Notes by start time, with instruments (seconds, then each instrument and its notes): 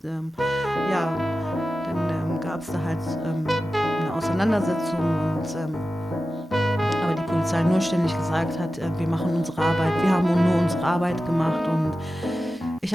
0.38 grand piano C#2, trumpet B4
0.65 trumpet G#4
0.75 grand piano E3 B3 C#4 D#4
1.04 trumpet E4
1.14 grand piano G#1, trumpet E4
1.43 trumpet D#4
1.52 grand piano E3 B3 C#4 D#4, trumpet E4
1.90 grand piano G#1, trumpet D#4
2.29 grand piano E3 B3 C#4 D#4
2.68 grand piano G#1
3.06 grand piano E3 B3 C#4 D#4
3.45 grand piano G#1, trumpet B4
3.73 trumpet G#4
3.83 grand piano E3 B3 C#4 D#4
4.11 trumpet E4
4.21 grand piano G#1, trumpet E4
4.48 trumpet D#4
4.55 trumpet D#4
4.60 grand piano E3 B3 C#4 D#4, trumpet E4
4.98 grand piano G#1, trumpet D#4
5.36 grand piano E3 B3 C#4 D#4
5.73 grand piano G#1
6.11 grand piano E3 B3 C#4 D#4
6.51 grand piano G#1 G#2, trumpet B4
6.77 trumpet G#4
6.88 grand piano E3 B3 C#4 D#4
7.16 trumpet E4
7.27 grand piano G#1, trumpet E4
7.54 trumpet D#4
7.64 grand piano E3 B3 C#4 D#4, trumpet E4
8.03 grand piano G#1
8.08 trumpet D#4
8.42 grand piano E3 B3 C#4 D#4
8.81 grand piano G#1
9.19 grand piano E3 B3 C#4 D#4
9.57 grand piano G#1, trumpet B4
9.85 trumpet G#4
9.96 grand piano E3 B3 C#4 D#4
10.23 trumpet E4
10.34 grand piano G#1, trumpet E4
10.70 grand piano E3 B3 C#4 D#4
11.09 grand piano B1, trumpet D#4
11.46 grand piano A3 B3 C4 D#4
11.84 grand piano F#1
12.23 grand piano A3 B3 C4 D#4
12.61 grand piano E2